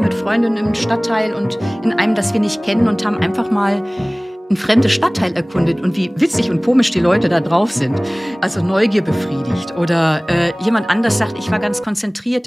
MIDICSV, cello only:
0, 0, Header, 1, 2, 480
1, 0, Start_track
1, 0, Tempo, 789474
1, 10, Time_signature, 4, 2, 24, 8
1, 7199, End_track
2, 0, Start_track
2, 0, Title_t, "Cello"
2, 0, Program_c, 0, 42
2, 16, Note_on_c, 0, 42, 114
2, 65, Note_off_c, 0, 42, 0
2, 396, Note_on_c, 0, 39, 88
2, 445, Note_off_c, 0, 39, 0
2, 498, Note_on_c, 0, 46, 87
2, 546, Note_off_c, 0, 46, 0
2, 877, Note_on_c, 0, 47, 84
2, 925, Note_off_c, 0, 47, 0
2, 977, Note_on_c, 0, 43, 86
2, 1025, Note_off_c, 0, 43, 0
2, 1357, Note_on_c, 0, 43, 72
2, 1405, Note_off_c, 0, 43, 0
2, 1701, Note_on_c, 0, 42, 83
2, 1749, Note_off_c, 0, 42, 0
2, 1937, Note_on_c, 0, 42, 93
2, 1986, Note_off_c, 0, 42, 0
2, 2420, Note_on_c, 0, 37, 85
2, 2469, Note_off_c, 0, 37, 0
2, 2899, Note_on_c, 0, 44, 101
2, 2948, Note_off_c, 0, 44, 0
2, 3138, Note_on_c, 0, 42, 92
2, 3186, Note_off_c, 0, 42, 0
2, 3379, Note_on_c, 0, 37, 107
2, 3428, Note_off_c, 0, 37, 0
2, 3859, Note_on_c, 0, 42, 95
2, 3907, Note_off_c, 0, 42, 0
2, 4236, Note_on_c, 0, 39, 94
2, 4285, Note_off_c, 0, 39, 0
2, 4336, Note_on_c, 0, 46, 96
2, 4384, Note_off_c, 0, 46, 0
2, 4716, Note_on_c, 0, 47, 88
2, 4764, Note_off_c, 0, 47, 0
2, 4818, Note_on_c, 0, 43, 88
2, 4867, Note_off_c, 0, 43, 0
2, 5196, Note_on_c, 0, 43, 70
2, 5245, Note_off_c, 0, 43, 0
2, 5540, Note_on_c, 0, 42, 90
2, 5589, Note_off_c, 0, 42, 0
2, 5778, Note_on_c, 0, 42, 97
2, 5827, Note_off_c, 0, 42, 0
2, 6258, Note_on_c, 0, 37, 84
2, 6306, Note_off_c, 0, 37, 0
2, 6735, Note_on_c, 0, 44, 94
2, 6784, Note_off_c, 0, 44, 0
2, 6975, Note_on_c, 0, 42, 97
2, 7024, Note_off_c, 0, 42, 0
2, 7199, End_track
0, 0, End_of_file